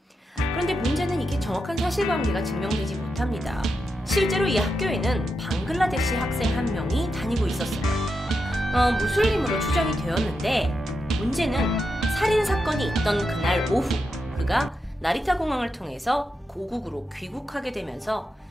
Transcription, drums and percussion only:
0.38 kick, closed hi-hat
0.62 closed hi-hat
0.85 kick, snare, closed hi-hat
1.09 closed hi-hat
1.31 kick, closed hi-hat
1.54 closed hi-hat
1.77 kick, snare, closed hi-hat
2.01 closed hi-hat
2.24 kick, closed hi-hat
2.47 closed hi-hat
2.70 kick, snare, closed hi-hat
2.94 closed hi-hat
3.17 kick, closed hi-hat
3.41 closed hi-hat
3.64 kick, snare, closed hi-hat
3.88 closed hi-hat
4.10 kick, closed hi-hat
4.34 closed hi-hat
4.57 kick, snare, closed hi-hat
4.81 closed hi-hat
5.04 kick, closed hi-hat
5.27 closed hi-hat
5.50 kick, snare, closed hi-hat
5.74 closed hi-hat
5.97 kick, closed hi-hat
6.21 closed hi-hat
6.43 kick, snare, closed hi-hat
6.67 closed hi-hat
6.90 kick, closed hi-hat
7.14 closed hi-hat
7.36 kick, snare, closed hi-hat
7.49 snare
7.60 snare, closed hi-hat
7.72 snare
7.83 kick, crash
8.07 closed hi-hat
8.30 kick, snare
8.54 closed hi-hat
8.77 kick
9.00 closed hi-hat
9.23 kick, snare
9.47 closed hi-hat
9.70 kick
9.93 closed hi-hat
10.16 kick, snare
10.40 closed hi-hat
10.52 snare
10.63 kick
10.87 closed hi-hat
11.10 kick, snare
11.33 closed hi-hat
11.56 kick
11.79 closed hi-hat
12.03 kick, snare
12.25 closed hi-hat
12.49 kick
12.72 closed hi-hat
12.96 kick, snare
13.08 snare
13.20 closed hi-hat
13.43 kick
13.67 closed hi-hat
13.90 kick, snare
14.13 closed hi-hat
14.37 kick
14.60 closed hi-hat

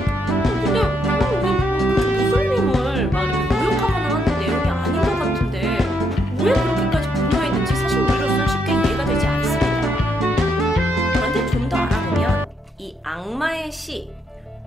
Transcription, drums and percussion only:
0.07 kick
0.27 closed hi-hat
0.45 kick, snare
0.65 snare, closed hi-hat
0.83 kick
1.04 closed hi-hat
1.21 kick, snare
1.42 open hi-hat
1.59 kick, hi-hat pedal
1.79 closed hi-hat
1.97 kick, snare
2.18 closed hi-hat
2.36 kick
2.57 closed hi-hat
2.74 kick, snare
2.96 closed hi-hat
3.12 kick
3.33 closed hi-hat
3.50 kick, snare
3.71 snare, closed hi-hat
3.89 kick
4.10 closed hi-hat
4.27 kick, snare
4.47 snare, closed hi-hat
4.65 kick
4.85 closed hi-hat
5.03 kick, snare
5.23 closed hi-hat
5.41 kick
5.63 closed hi-hat
5.79 kick, snare
6.00 closed hi-hat
6.18 kick
6.39 closed hi-hat
6.56 kick, snare, clap
6.76 closed hi-hat
6.94 kick
7.16 closed hi-hat
7.32 kick, snare, clap
7.53 closed hi-hat
7.70 kick
7.91 closed hi-hat
8.09 kick, snare, clap
8.29 closed hi-hat
8.47 kick
8.68 closed hi-hat
8.84 kick, snare, clap
9.06 open hi-hat
9.23 kick, hi-hat pedal
9.44 closed hi-hat
9.62 kick, snare, clap
9.82 closed hi-hat
10.00 kick
10.21 closed hi-hat
10.38 kick, snare, clap
10.60 closed hi-hat
10.76 kick
10.97 closed hi-hat
11.15 kick, snare, clap
11.35 snare, closed hi-hat
11.53 kick
11.74 closed hi-hat
11.91 kick, snare, clap
12.04 mid tom
12.16 floor tom
12.29 kick, hi-hat pedal

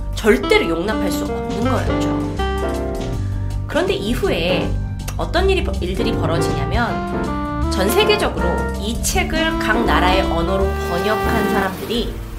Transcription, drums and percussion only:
0.87 open hi-hat
1.12 snare
1.25 closed hi-hat
1.49 snare, open hi-hat
1.62 open hi-hat
1.86 kick, ride
2.24 open hi-hat
2.37 open hi-hat
2.74 closed hi-hat
2.99 snare, open hi-hat
3.13 open hi-hat
3.50 closed hi-hat
3.75 snare, open hi-hat
3.87 open hi-hat
4.24 closed hi-hat
4.48 open hi-hat
4.61 open hi-hat
4.99 closed hi-hat
5.36 open hi-hat
5.73 closed hi-hat
6.12 mid tom
6.24 high tom
6.36 high tom
6.49 snare
6.74 kick, crash
7.24 closed hi-hat
7.62 open hi-hat
7.74 snare
7.87 snare
7.99 closed hi-hat
8.37 open hi-hat
8.74 closed hi-hat
8.99 open hi-hat
9.11 open hi-hat
9.36 snare, ride
9.73 open hi-hat
9.86 open hi-hat
10.23 closed hi-hat
10.48 open hi-hat
10.61 open hi-hat
10.98 closed hi-hat
11.23 open hi-hat
11.36 open hi-hat

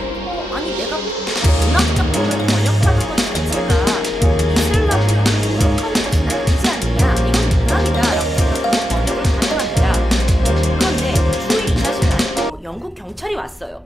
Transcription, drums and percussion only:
1.27 snare
1.36 snare
1.44 kick, closed hi-hat, crash, ride
1.62 closed hi-hat, ride
1.79 snare, closed hi-hat, ride
1.88 closed hi-hat
1.96 kick, closed hi-hat, ride
2.14 closed hi-hat, ride
2.23 snare
2.31 closed hi-hat, ride
2.48 snare, closed hi-hat, open hi-hat
2.58 ride
2.66 closed hi-hat, ride
2.82 kick, closed hi-hat, ride
3.00 closed hi-hat, ride
3.18 snare, closed hi-hat, ride
3.27 closed hi-hat
3.35 snare, closed hi-hat, ride
3.52 closed hi-hat, ride
3.70 kick, snare, closed hi-hat, ride
3.87 snare, closed hi-hat, ride
4.04 snare, closed hi-hat, ride
4.22 kick, closed hi-hat, ride
4.39 closed hi-hat, ride
4.56 snare, closed hi-hat, ride
4.65 closed hi-hat
4.73 kick, closed hi-hat, ride
4.91 closed hi-hat, ride
5.00 snare
5.09 closed hi-hat, ride
5.26 snare, closed hi-hat, open hi-hat
5.35 ride
5.43 closed hi-hat, ride
5.61 kick, closed hi-hat, ride
5.78 closed hi-hat, ride
5.95 snare, closed hi-hat, ride
6.04 closed hi-hat
6.13 kick, snare, closed hi-hat, ride
6.30 closed hi-hat, ride
6.47 kick, snare, closed hi-hat, ride
6.64 snare, closed hi-hat, ride
6.73 closed hi-hat
6.81 closed hi-hat, ride
6.99 kick, closed hi-hat, ride
7.17 closed hi-hat, ride
7.34 snare, closed hi-hat, ride
7.43 closed hi-hat
7.51 kick, snare, closed hi-hat, ride
7.68 closed hi-hat, ride
7.78 snare
7.86 closed hi-hat, ride
8.03 snare, closed hi-hat, open hi-hat
8.13 ride
8.21 closed hi-hat, ride
8.38 kick, closed hi-hat, ride
8.55 closed hi-hat, ride
8.73 snare, closed hi-hat, ride
8.82 closed hi-hat
8.90 closed hi-hat, ride
9.07 closed hi-hat, ride
9.24 kick, snare, closed hi-hat, ride
9.42 snare, closed hi-hat, ride
9.59 snare, closed hi-hat, ride
9.77 kick, closed hi-hat, ride
9.94 closed hi-hat, ride
10.11 snare, closed hi-hat, ride
10.20 closed hi-hat
10.28 kick, snare, closed hi-hat, ride
10.45 closed hi-hat, ride
10.55 snare
10.63 closed hi-hat, ride
10.81 snare, closed hi-hat, open hi-hat
10.89 ride
10.98 closed hi-hat, ride
11.15 kick, closed hi-hat, ride
11.33 closed hi-hat, ride
11.50 snare, closed hi-hat, ride
11.59 closed hi-hat
11.67 kick, closed hi-hat, ride
11.76 snare
11.84 closed hi-hat, ride
12.02 kick, snare, closed hi-hat, ride
12.11 closed hi-hat, ride
12.19 snare, closed hi-hat
12.28 ride
12.37 snare, closed hi-hat, ride

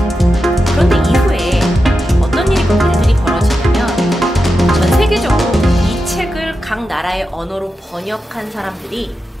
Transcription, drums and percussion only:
0.10 closed hi-hat
0.20 kick, closed hi-hat
0.34 snare, closed hi-hat
0.44 closed hi-hat
0.57 closed hi-hat
0.67 snare, clap, closed hi-hat
0.81 kick, closed hi-hat
0.91 closed hi-hat
1.04 closed hi-hat
1.15 kick, closed hi-hat
1.28 closed hi-hat
1.39 open hi-hat
1.52 snare, closed hi-hat
1.62 snare, clap, closed hi-hat
1.76 kick, closed hi-hat
1.86 closed hi-hat
1.99 snare, closed hi-hat
2.09 kick, closed hi-hat
2.23 closed hi-hat
2.33 closed hi-hat
2.47 closed hi-hat
2.57 snare, clap, closed hi-hat
2.70 snare, closed hi-hat
2.80 closed hi-hat
2.94 closed hi-hat
3.04 kick, closed hi-hat
3.18 closed hi-hat
3.27 closed hi-hat
3.41 kick, closed hi-hat
3.51 snare, clap, closed hi-hat
3.65 kick, closed hi-hat
3.75 snare, closed hi-hat
3.88 snare, closed hi-hat
3.98 snare, closed hi-hat
4.12 snare, closed hi-hat
4.22 snare, closed hi-hat
4.35 snare, closed hi-hat
4.45 snare, clap, closed hi-hat
4.59 snare, closed hi-hat
4.69 snare, closed hi-hat
4.76 snare, closed hi-hat
4.82 snare, closed hi-hat
4.88 snare, closed hi-hat
4.92 kick, closed hi-hat
5.06 closed hi-hat
5.16 open hi-hat
5.30 snare, closed hi-hat
5.40 snare, clap, closed hi-hat
5.54 snare, closed hi-hat
5.63 kick, crash

